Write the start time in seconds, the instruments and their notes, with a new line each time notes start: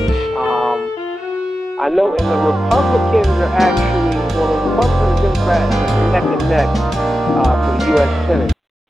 0.08 saxophone section A4, kick, crash
0.44 saxophone section A4
0.96 saxophone section F4
1.16 saxophone section F#4
2.02 trombone section F#3 C4 D4 A4
2.16 upright bass G2, trombone section F3 F4, kick, ride
2.20 trombone section A#3 D4 G4
2.55 trombone section G3 A#3 D4 F4
2.71 upright bass F2, grand piano F3 G3 A#3 D4 G4, trombone section F3 A#3 D4 G4, kick, hi-hat pedal, ride
3.24 upright bass D2, trombone section G3 A#3 D4 F4, kick, ride
3.58 grand piano F3 G3 A#3 D4 G4, trombone section F3 G3 A#3 D4, trumpet section A#4 D5 F5 G5, snare
3.77 upright bass A#1, kick, hi-hat pedal, ride
4.12 trombone section F3 A#3 D4 A4, ride
4.29 upright bass G1, trombone section F3 B3 D4 G4, kick, ride
4.64 grand piano F3 G#3 B3 D4 G4, trombone section G#3 B3 D4 F4
4.82 upright bass F1, trombone section F3 B3 D4 G4, kick, hi-hat pedal, ride
5.17 ride
5.34 upright bass G1, trombone section G#3 B3 D4 F4, kick, ride
5.53 snare
5.69 trombone section F3 G#3 B3 D4, trumpet section G#4 B4 F5 G5, snare
5.87 upright bass G#1, kick, hi-hat pedal, ride
6.22 grand piano D#3 A#3 C4 D4 G4, trombone section F3 B3 D4 G#4, muted upright bass stroke
6.35 upright bass C2, trombone section F#4
6.40 trombone section D#3 A#3 D4 G4, kick, ride
6.57 snare
6.74 trombone section A#3 D4 D#4 F4, snare
6.92 upright bass A#1, trombone section D#3 A#3 D4 G4, kick, hi-hat pedal, ride
7.27 grand piano D#3 A#3 C4 D4 F4
7.44 upright bass D2, trombone section A#3 D4 D#4 F4, kick, ride
7.79 trombone section D#3 G3 A#3, trumpet section A#4 C5 D5 F5, snare
7.83 trombone section D4
7.97 upright bass D#2, kick, hi-hat pedal, ride
8.33 grand piano D#3 F3 A3 C4 F4
8.49 upright bass F2, kick, ride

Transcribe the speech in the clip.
Um, I know, and the Republicans are actually well, the Republicans and Democrats are neck and neck uh, for the U.S. Senate.